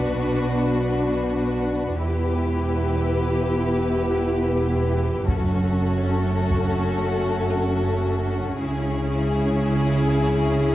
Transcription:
Already playing: B1 B2 D4 F#4 B4
1.97 E1 E2 B3 E4 G4 B4
5.27 F#1 F#2 A3 C#4 F#4 A4, taiko
6.52 taiko
8.56 C#2 C#3 G#3 C#4 E4 G#4

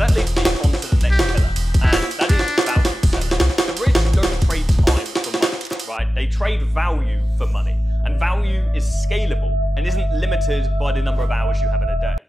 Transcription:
0.08 E1, kick, ride
0.18 snare
0.27 ride
0.37 snare
0.45 D1, snare, ride
0.55 snare
0.64 kick, ride
0.73 snare
0.82 ride
0.92 kick
1.01 B1, ride
1.10 G4
1.19 E1, snare, ride
1.29 snare
1.37 kick, ride
1.56 E1, ride
1.74 kick, ride
1.84 E4, kick
1.93 D1, snare, open hi-hat
2.03 snare
2.11 ride
2.21 snare
2.29 D4, kick, ride
2.39 snare
2.48 ride
2.58 snare
2.66 ride
2.76 kick
2.85 snare, ride
3.03 D1, kick, ride
3.13 snare
3.21 ride
3.31 snare
3.40 C2, snare, ride
3.50 snare
3.58 snare, ride
3.68 snare
3.77 ride
3.87 kick
3.95 A1, snare, ride
4.05 snare
4.13 D1, kick, ride
4.23 snare, ride
4.32 snare
4.42 kick, ride
4.50 D1, ride
4.69 kick, ride
4.79 kick
4.87 C2, snare, open hi-hat
4.97 snare
5.06 ride
5.15 snare
5.24 ride
5.34 snare
5.42 snare, ride
5.52 snare
5.61 ride
5.71 snare
5.79 ride
5.97 A1 E5
6.99 C5
8.10 D5
8.46 D5
8.92 G1
11.87 E1

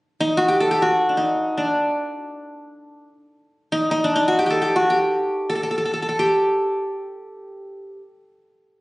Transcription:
0.20 D#4
0.37 F#4
0.48 G4
0.60 A4
0.71 G4
0.82 F#4
1.09 D4
1.17 D#4
1.58 D4
3.72 D#4
3.91 D#4
4.04 D4
4.16 D#4
4.28 F#4
4.39 G4
4.46 G4
4.50 A4
4.62 G4
4.76 F#4
4.90 G4
5.50 A4
5.55 A4
5.63 A4
5.71 A4
5.78 A4
5.86 A4
5.94 A4
6.02 A4
6.09 A4
6.19 G4

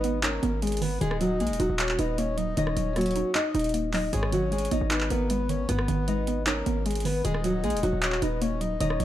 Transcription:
Already playing: G#1 G#2 D#3 G#3 D#4 B4 D#5
0.04 B3, closed hi-hat
0.23 C#4 D#4 A#4 C#5, clap, closed hi-hat
0.43 G#1 B3, closed hi-hat
0.62 G#3 G#4, closed hi-hat
0.67 closed hi-hat
0.72 closed hi-hat
0.77 closed hi-hat
0.81 D#3 B3 B4, open hi-hat
1.01 D#1 D#3 G#3 G#4 D#5, closed hi-hat
1.11 cross-stick
1.21 F#3 F#4, closed hi-hat
1.40 A#1 G#3 A#3 G#4, closed hi-hat
1.47 D#1, closed hi-hat
1.53 closed hi-hat
1.60 D#1 F#3 D#4 F#4, closed hi-hat
1.69 D#1
1.79 C#5 D#5, clap, closed hi-hat
1.89 clap
1.99 D#1 D#4 B4 D#5, closed hi-hat
2.18 A#3 C#5, closed hi-hat
2.38 F#3 D#5, closed hi-hat
2.57 D#1 D#3 D#4 C#5 D#5, closed hi-hat
2.67 cross-stick
2.76 D#1 F#3, closed hi-hat
2.96 F#3 A#3 F#4, cross-stick, closed hi-hat
3.01 closed hi-hat
3.06 closed hi-hat
3.11 closed hi-hat
3.16 D#4, closed hi-hat
3.35 D#4 D#5, clap, closed hi-hat
3.55 D#1 D#4, closed hi-hat
3.59 closed hi-hat
3.64 closed hi-hat
3.69 closed hi-hat
3.74 A#3, closed hi-hat
3.93 F#3 D#4 D#5, clap, open hi-hat
4.13 G#1 G#2 G#3 G#4 C#5, closed hi-hat
4.23 cross-stick
4.32 D#3 F#3 F#4, closed hi-hat
4.51 G#3 G#4, closed hi-hat
4.58 closed hi-hat
4.65 closed hi-hat
4.71 G#1 B3 D#4 D#5, closed hi-hat
4.81 G#1
4.91 D#4 B4, clap, closed hi-hat
5.01 clap
5.10 G#1 B3 A#4 B4, closed hi-hat
5.30 G#3 B4, closed hi-hat
5.49 D#3 C#5, closed hi-hat
5.69 G#1 G#2 B3 B4, closed hi-hat
5.79 cross-stick
5.88 G#1 D#3, closed hi-hat
6.08 G#3 D#4 D#5, closed hi-hat
6.27 B3, closed hi-hat
6.47 C#4 D#4 A#4 C#5, clap, closed hi-hat
6.66 G#1 B3, closed hi-hat
6.86 G#3 G#4, closed hi-hat
6.91 closed hi-hat
6.95 closed hi-hat
7.00 closed hi-hat
7.05 D#3 B3 B4, open hi-hat
7.24 D#1 D#3 G#3 G#4 D#5, closed hi-hat
7.34 cross-stick
7.44 F#3 F#4, closed hi-hat
7.64 A#1 G#3 A#3 G#4, closed hi-hat
7.70 D#1, closed hi-hat
7.77 closed hi-hat
7.83 D#1 F#3 D#4 F#4, closed hi-hat
7.93 D#1
8.03 C#5 D#5, clap, closed hi-hat
8.12 clap
8.22 D#1 D#4 B4 D#5, closed hi-hat
8.42 A#3 C#5, closed hi-hat
8.61 F#3 D#5, closed hi-hat
8.80 D#1 D#3 D#4 C#5 D#5, closed hi-hat
8.90 cross-stick
9.00 D#1 F#3, closed hi-hat

